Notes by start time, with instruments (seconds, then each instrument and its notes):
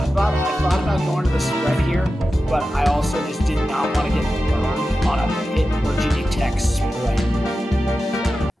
Already playing: string section C3 A#3 D4 E4, clean electric guitar G3
0.05 fingered electric bass C#2, muted clean electric guitar stroke, closed hi-hat
0.16 fingered electric bass D2, string section D3 C4 D#4 F#4 F#5, horn section F#4 A4 C5, muted clean electric guitar stroke, kick, closed hi-hat
0.32 clean electric guitar F#3 C4 D#4 A4
0.45 clean electric guitar F#3 C4 D#4 C5, open hi-hat
0.59 fingered electric bass D2, muted clean electric guitar stroke, closed hi-hat
0.71 muted clean electric guitar stroke, kick, snare, clap, closed hi-hat, high conga
0.86 fingered electric bass D2, clean electric guitar F#3 C4 D#4 A4, low conga
0.97 fingered electric bass D3, clean electric guitar F#3 C4 D#4 A4, open hi-hat, muted conga, high conga
1.13 muted clean electric guitar stroke, closed hi-hat
1.24 fingered electric bass C2, string section C3 A#3 C#4 E4 E5, horn section E4 G4 A#4, kick, closed hi-hat, muted conga, high conga
1.40 fingered electric bass C3, muted clean electric guitar stroke
1.51 clean electric guitar G3 C#4 E4 A#4, open hi-hat
1.66 fingered electric bass C3, muted clean electric guitar stroke, closed hi-hat, high conga
1.78 fingered electric bass C3, clean electric guitar G3 C#4 E4 A#4, kick, high tom
1.93 fingered electric bass C2, muted clean electric guitar stroke, mid tom, low conga
2.05 muted clean electric guitar stroke, mid tom, muted conga, low conga
2.20 fingered electric bass E1, clean electric guitar G3 C#4 E4 A#4, floor tom
2.32 fingered electric bass F1, string section F3 A3 D#4 G4 A4 C5, kick, closed hi-hat, muted conga
2.47 clean electric guitar G3 C4 D#4 A4, closed hi-hat
2.60 clean electric guitar G3 C4 D#4 C5, open hi-hat
2.74 fingered electric bass F1, muted clean electric guitar stroke, closed hi-hat
2.86 fingered electric bass G1, muted clean electric guitar stroke, kick, snare, clap, muted conga, high conga
3.02 clean electric guitar G3 C4 D#4 A4, closed hi-hat, low conga
3.13 clean electric guitar G3 C4 D#4 A4, horn section C4 D#4 A4, open hi-hat, high conga
3.29 muted clean electric guitar stroke, closed hi-hat
3.40 fingered electric bass A1, kick, closed hi-hat, high conga
3.55 horn section C4 D#4 A4, muted clean electric guitar stroke, closed hi-hat
3.68 clean electric guitar G3 C4 D#4 A4, open hi-hat
3.83 horn section C4 D#4 A4, muted clean electric guitar stroke, closed hi-hat, high conga
3.95 muted clean electric guitar stroke, kick, snare, clap, muted conga
4.10 fingered electric bass C2, clean electric guitar G3 C4 D#4 A4, closed hi-hat, low conga
4.21 fingered electric bass D#1, clean electric guitar G3 C4 D#4 A4, open hi-hat, muted conga, low conga
4.36 fingered electric bass E1, muted clean electric guitar stroke, closed hi-hat
4.48 fingered electric bass F1, string section F4, muted clean electric guitar stroke, kick, closed hi-hat, muted conga
4.63 clean electric guitar G3 C4 D#4 A4, closed hi-hat
4.76 clean electric guitar G3 C4 D#4 C5, open hi-hat
4.90 fingered electric bass F1, muted clean electric guitar stroke, closed hi-hat
5.02 fingered electric bass A1, kick, snare, clap, muted conga, high conga
5.17 clean electric guitar G3 C4 D#4 A4, closed hi-hat, low conga
5.29 clean electric guitar G3 C4 D#4 A4, horn section C4 D#4 A4, open hi-hat, muted conga, high conga
5.45 muted clean electric guitar stroke, closed hi-hat
5.56 fingered electric bass A1, kick, closed hi-hat, high conga
5.71 horn section C4 D#4 A4, muted clean electric guitar stroke, closed hi-hat
5.83 fingered electric bass G1, clean electric guitar G3 C4 D#4 A4, open hi-hat, muted conga
5.97 horn section C4 D#4 A4, muted clean electric guitar stroke, closed hi-hat, high conga
6.11 kick, snare, clap
6.25 fingered electric bass F1, clean electric guitar G3 C4 D#4 A4, closed hi-hat, low conga
6.37 fingered electric bass G1, clean electric guitar F3 A#3 D4 G4, string section G3 A#3 D4 G4 A#4 D5, open hi-hat, muted conga, low conga
6.52 fingered electric bass F#1, muted clean electric guitar stroke, closed hi-hat
6.64 fingered electric bass G1, muted clean electric guitar stroke, kick, closed hi-hat
6.80 clean electric guitar F3 A#3 D4 G4, closed hi-hat
6.92 clean electric guitar F3 A#3 D4 A4, open hi-hat
7.06 fingered electric bass G1, muted clean electric guitar stroke, closed hi-hat
7.18 fingered electric bass A#1, muted clean electric guitar stroke, kick, snare, clap, muted conga, high conga
7.34 clean electric guitar F3 A#3 D4 G4, closed hi-hat, low conga
7.44 clean electric guitar F3 A#3 D4 G4, horn section F4 G4 A#4, open hi-hat, muted conga, high conga
7.60 muted clean electric guitar stroke, closed hi-hat
7.71 fingered electric bass C2, muted clean electric guitar stroke, kick, closed hi-hat, high conga
7.86 clean electric guitar F3 A#3 D4 G4, horn section F4 G4 A#4, closed hi-hat
7.98 muted clean electric guitar stroke, open hi-hat, muted conga
8.12 horn section F4 G4 A#4, muted clean electric guitar stroke, closed hi-hat, high conga
8.25 muted clean electric guitar stroke, kick, snare, clap, muted conga
8.40 fingered electric bass D2, clean electric guitar F3 A#3 D4 G4, closed hi-hat, low conga